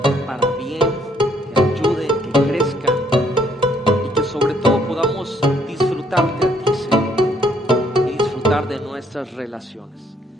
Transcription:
<<
  \new Staff \with { instrumentName = "Harpsichord" } { \time 3/4 \key cis \minor \tempo 4 = 79 << { cis''8 b'8 a'8 gis'8 \tuplet 3/2 { fis'8 gis'8 a'8 } | \tuplet 3/2 { gis'8 a'8 b'8 cis''8 a'8 b'8 b'8 a'8 gis'8 } | b'8 a'8 gis'8 fis'8 \tuplet 3/2 { e'8 fis'8 gis'8 } | \tuplet 3/2 { e'8 fis'8 gis'8 a'8 fis'8 gis'8 } a'8 r8 | } \\ { cis'2 bis4 | cis'2. | cis'2 d'4 | cis'2. | } >> }
  \new Staff \with { instrumentName = "Harpsichord" } { \clef bass \time 3/4 \key cis \minor cis4 e4 gis,4 | cis4 b,4 gis,4 | a,4 cis4 e4 | a,4 b,4 gis,4 | }
>>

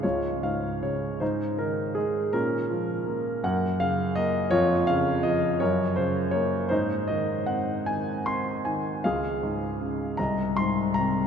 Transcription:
<<
  \new Staff \with { instrumentName = "Grand piano" } { \time 6/8 \key des \major \tempo 4. = 53 << { des''8 f''8 des''8 c''8 bes'8 aes'8 | bes'4. ges''8 f''8 ees''8 | des''8 f''8 ees''8 des''8 c''8 des''8 | c''8 ees''8 ges''8 aes''8 c'''8 aes''8 |
f''4. bes''8 c'''8 bes''8 | } \\ { f'4. ees'4. | des'4. bes'4. | f'4. bes'4. | ees'4. r4. |
aes'4. ees''4. | } >> }
  \new Staff \with { instrumentName = "Grand piano" } { \clef bass \time 6/8 \key des \major des,8 aes,8 des8 aes,8 ees8 aes8 | bes,8 f8 bes8 ges,8 des8 bes8 | f,8 des8 f8 ges,8 des8 bes8 | aes,8 ees8 c'8 ees8 c'8 ees8 |
des,8 aes,8 des8 c,8 aes,8 c8 | }
>>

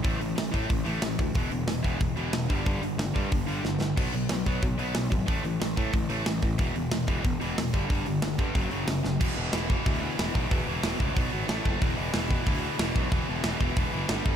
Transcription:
<<
  \new Staff \with { instrumentName = "Overdriven electric guitar" } { \clef bass \time 4/4 \key e \dorian \tempo 4 = 184 <a, e a>8 <a, e>8 <a, e>8 <a, e a>8 <a, e>8 <a, e a>8 <a, e>8 <a, e>8 | <e, b, e>8 <e, b,>8 <e, b,>8 <e, b, e>8 <e, b,>8 <e, b, e>8 <e, b,>8 <g, d g>8 | <g, d g>8 <g, d>8 <g, d>8 <g, d g>8 <g, d>8 <g, d g>8 <g, d>8 <g, d>8 | <b, fis b>8 <b, fis>8 <b, fis>8 <b, fis b>8 <b, fis>8 <b, fis b>8 <b, fis>8 <b, fis>8 |
<a, e a>8 <a, e>8 <a, e>8 <a, e a>8 <a, e>8 <a, e a>8 <a, e>8 <a, e>8 | <e, b, e>8 <e, b,>8 <e, b,>8 <e, b, e>8 <e, b,>8 <e, b, e>8 <e, b,>8 <g, d g>8 | <g, d g>8 <g, d>8 <g, d>8 <g, d g>8 <fis, cis fis>8 <fis, cis fis>8 <fis, cis>8 <fis, cis>8 | <e, b, e>8 <e, b, e>8 <e, b, e>8 <e, b, e>8 <e, b, e>8 <e, b, e>8 <e, b, e>8 <e, b, e>8 |
<e, b, e>8 <e, b, e>8 <e, b, e>8 <e, b, e>8 <b, fis b>8 <b, fis b>8 <a, e a>8 <a, e a>8 | <e, b, e>8 <e, b, e>8 <e, b, e>8 <e, b, e>8 <e, b, e>8 <e, b, e>8 <e, b, e>8 <e, b, e>8 | <e, b, e>8 <e, b, e>8 <e, b, e>8 <e, b, e>8 <e, b, e>8 <e, b, e>8 <g, d g>8 <g, d g>8 | }
  \new Staff \with { instrumentName = "Picked electric bass" } { \clef bass \time 4/4 \key e \dorian a,,8 a,,8 a,,8 a,8 a,,8 a,,8 a,,8 d,8 | e,,8 e,,8 e,,8 e,,8 e,,8 e,,8 e,,8 g,,8 | g,,8 g,,8 g,,8 g,8 g,,8 g,,8 g,,8 g,,8 | b,,8 b,,8 b,,8 b,,8 b,,8 b,,8 b,,8 gis,,8 |
a,,8 a,,8 a,,8 a,8 a,,8 a,,8 a,,8 a,,8 | e,,8 e,,8 e,,8 e,,8 e,,8 e,,8 e,,8 g,,8 | g,,8 g,,8 g,,8 g,8 fis,,8 fis,,8 fis,,8 fis,,8 | e,,8 e,,8 e,,4 d,4 e,,8 b,,8 |
e,,8 e,,8 e,,8 cis,8 b,,8 gis,,8 a,,8 fis,,8 | e,,8 e,,8 e,,4 d,4 e,,8 b,,8 | e,,8 e,,8 e,,8 e,,8 e,,8 fis,,8 g,,8 g,,8 | }
  \new DrumStaff \with { instrumentName = "Drums" } \drummode { \time 4/4 <hho bd>8 hho8 <hho sn>8 <hho bd>8 <hho bd>8 hho8 <hho sn>8 <hho bd>8 | <hho bd>8 hho8 <hho sn>8 <hho bd>8 <hho bd>8 hho8 <hho sn>8 <hho bd>8 | <hho bd>8 hho8 <hho sn>8 <hho bd>8 <hho bd>8 hho8 sn8 sn8 | <cymc hho bd>8 hho8 <hho sn>8 <hho bd>8 <hho bd>8 hho8 <hho sn>8 <hho bd>8 |
<hho bd>8 hho8 <hho sn>8 <hho bd>8 <hho bd>8 hho8 <hho sn>8 <hho bd>8 | <hho bd>8 hho8 <hho sn>8 <hho bd>8 <hho bd>8 hho8 <hho sn>8 <hho bd>8 | <hho bd>8 hho8 <hho sn>8 <hho bd>8 <hho bd>8 hho8 <hho sn>8 sn8 | <cymc bd>4 <hho sn>8 bd8 <hho bd>4 <hho sn>8 bd8 |
<hho bd>4 <hho sn>8 bd8 <hho bd>4 <hho sn>8 bd8 | <hho bd>4 <hho sn>8 bd8 <hho bd>4 <hho sn>8 bd8 | <hho bd>4 <hho sn>8 bd8 <hho bd>4 sn8 bd8 | }
>>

